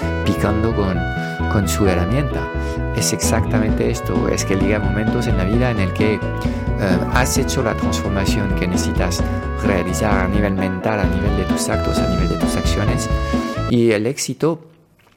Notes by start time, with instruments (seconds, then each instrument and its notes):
Already playing: clean electric guitar C#4 A4
0.01 fingered electric bass E2, grand piano E3 B3 E4 G#4 E5, trumpet B4
0.24 grand piano B3 E4 G#4 E5, trumpet C#5
0.36 fingered electric bass D2
0.46 fingered electric bass E2, clean electric guitar B3 E4 G#4 B4, grand piano B3 E4 G#4 F#5
0.70 fingered electric bass C#2, grand piano B3 E4 G#4 E5, trumpet D5
0.81 clean electric guitar B3 E4 G#4 B4
0.93 fingered electric bass B1, grand piano B3 E4 G#4 E5, trumpet F#5
1.16 fingered electric bass E3, grand piano B3 E4 G#4 E5
1.39 fingered electric bass E2, clean electric guitar B3 E4 G#4 B4, grand piano B3 E4 G#4 B4, trumpet F#5
1.62 fingered electric bass D#2, grand piano B3 E4 G#4 E5, clean electric guitar B3 E4 G#4 B4, trumpet E5
1.85 fingered electric bass E2, grand piano E3 B3 E4 G#4 F#5, trumpet D5
2.07 fingered electric bass B1, grand piano B3 E4 G#4 E5
2.30 clean electric guitar B3 E4 G#4 B4, grand piano B3 E4 G#4 E5, trumpet B4
2.53 fingered electric bass C#2, grand piano B3 E4 G#4 E5
2.65 clean electric guitar B3 E4 G#4 B4
2.76 fingered electric bass B1, grand piano B3 E4 G#4 E5, trumpet B4
2.99 fingered electric bass E3, grand piano B3 E4 G#4 E5, clean electric guitar F#4 D5
3.21 fingered electric bass E2, grand piano B3 E4 G#4 B4, clean electric guitar B3 D4 E4 G#4 B4, trumpet G#4, snare
3.39 mid tom
3.44 fingered electric bass A#1, grand piano B3 E4 G#4 E5, clean electric guitar B3 E4 G#4 B4
3.55 snare
3.68 fingered electric bass B1, grand piano B2 B3 F#4 A4 D5, kick, snare, closed hi-hat
3.92 grand piano B3 F#4 A4 D5, closed hi-hat
3.96 trumpet C#5
4.03 fingered electric bass A1
4.14 fingered electric bass B1, clean electric guitar A3 D4 F#4 B4, grand piano B3 F#4 A4 D5, snare, closed hi-hat
4.38 fingered electric bass A1, grand piano B3 F#4 A4 D5, clean electric guitar F#4 D5, trumpet D5, closed hi-hat
4.49 clean electric guitar A3 D4 F#4 B4
4.60 fingered electric bass F#1, grand piano B3 F#4 A4 D5, clean electric guitar D4 B4, trumpet F#5, kick, snare, closed hi-hat
4.83 fingered electric bass B2, clean electric guitar A3 F#4, grand piano B3 F#4 A4 D5, kick, closed hi-hat
5.05 fingered electric bass B1, clean electric guitar A3 D4 F#4 B4, grand piano B3 F#4 A4 D5, snare, closed hi-hat
5.29 fingered electric bass A#1, clean electric guitar A3 D4 F#4 B4, grand piano B3 F#4 A4 D5, kick, closed hi-hat
5.33 trumpet E5
5.53 fingered electric bass B1, grand piano B2 B3 F#4 A4 D5, trumpet D5, kick, snare, closed hi-hat
5.75 fingered electric bass F#1, grand piano B3 F#4 A4 D5, closed hi-hat
5.79 trumpet C#5
5.98 clean electric guitar A3 D4 F#4 B4, grand piano B3 F#4 A4 D5, trumpet B4, snare, closed hi-hat
6.21 fingered electric bass A1, grand piano B3 F#4 A4 D5, clean electric guitar E4 C#5, closed hi-hat
6.33 clean electric guitar A3 D4 F#4 B4
6.44 fingered electric bass F#1, grand piano B3 F#4 A4 D5, clean electric guitar C#4 A4, kick, snare, closed hi-hat
6.49 trumpet B4
6.67 fingered electric bass B2, clean electric guitar A3 F#4, grand piano B3 F#4 A4 D5, kick, closed hi-hat
6.90 fingered electric bass B1, clean electric guitar A3 D4 F#4 B4, grand piano B3 F#4 A4 C#5, snare, closed hi-hat
6.95 trumpet A4
7.12 fingered electric bass D#2, clean electric guitar A3 D4 F#4 B4, grand piano B3 F#4 A4 D5, kick, closed hi-hat
7.35 fingered electric bass E2, grand piano E3 B3 E4 G#4 E5, kick, snare, closed hi-hat
7.40 trumpet B4
7.58 grand piano B3 E4 G#4 E5, closed hi-hat
7.62 trumpet C#5
7.72 fingered electric bass D2
7.81 fingered electric bass E2, clean electric guitar B3 E4 G#4 B4, grand piano B3 E4 G#4 E5, snare, closed hi-hat
8.04 fingered electric bass C#2, grand piano B3 E4 G#4 E5, closed hi-hat
8.09 trumpet D5
8.16 clean electric guitar B3 E4 G#4 B4
8.20 trumpet B4
8.28 fingered electric bass B1, grand piano B3 E4 G#4 E5, trumpet B4, kick, snare, closed hi-hat
8.50 fingered electric bass E3, grand piano B3 E4 G#4 E5, clean electric guitar F#4 D5, kick, closed hi-hat
8.65 trumpet A4
8.73 fingered electric bass E2, clean electric guitar B3 D4 E4 G#4 B4, grand piano B3 E4 G#4 E5, trumpet B4, snare, closed hi-hat
8.95 fingered electric bass F2, clean electric guitar B3 E4 G#4 B4, grand piano B3 E4 G#4 D5, trumpet C#5, kick, closed hi-hat
9.18 fingered electric bass F#2, grand piano B3 C#4 F#4 C#5, kick, snare, closed hi-hat
9.42 fingered electric bass C#2, grand piano B3 C#4 F#4 G#4, closed hi-hat
9.64 clean electric guitar B3 C#4 F#4 B4, grand piano B3 C#4 F#4 C#5, snare, closed hi-hat
9.88 fingered electric bass D2, grand piano B3 C#4 F#4 E5, closed hi-hat
10.00 clean electric guitar B3 C#4 F#4 B4
10.11 fingered electric bass C#2, grand piano B3 C#4 F#4 C#5, kick, snare, closed hi-hat
10.34 fingered electric bass F#3, grand piano B3 C#4 F#4 C#5, kick, closed hi-hat
10.56 clean electric guitar B3 C#4 F#4 B4, grand piano B3 C#4 F#4 C#5
10.61 trumpet B4
10.80 grand piano B3 C#4 F#4 E5, trumpet B4
11.03 fingered electric bass E2, grand piano E3 B3 E4 G#4 E5, kick, snare, crash
11.26 fingered electric bass D2, grand piano B3 E4 G#4 F#5, trumpet D5, kick, closed hi-hat
11.48 grand piano B3 E4 G#4 E5, clean electric guitar B3 E4 G#4 B4, snare, closed hi-hat
11.72 fingered electric bass E2, grand piano B3 E4 G#4 E5, trumpet E5, closed hi-hat
11.83 fingered electric bass C#2, clean electric guitar B3 E4 G#4 B4
11.95 fingered electric bass B1, grand piano B3 E4 G#4 E5, snare, closed hi-hat
12.17 fingered electric bass E3, grand piano B3 E4 G#4 E5, kick, closed hi-hat
12.40 clean electric guitar B3 E4 G#4 B4, grand piano B3 E4 G#4 E5, trumpet D5, snare, closed hi-hat
12.64 fingered electric bass E2, grand piano B3 E4 G#4 E5, kick, closed hi-hat
12.76 fingered electric bass G#1, closed hi-hat
12.86 fingered electric bass A1, grand piano A2 C#4 E4 A4 E5, trumpet C#5, kick, snare, closed hi-hat
13.10 fingered electric bass C#2, grand piano C#4 E4 A4 E5, kick, closed hi-hat
13.32 clean electric guitar C#4 E4 A4 C#5, grand piano C#4 E4 A4 E5, snare, closed hi-hat
13.55 fingered electric bass A1, grand piano C#4 E4 A4 E5, trumpet E5, closed hi-hat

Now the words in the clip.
picando con, con su herramienta. Es exactamente esto, es que llega momentos en la vida en el que eh, has hecho la transformación que necesitas realizar a nivel mental, a nivel de tus actos, a nivel de tus acciones y el éxito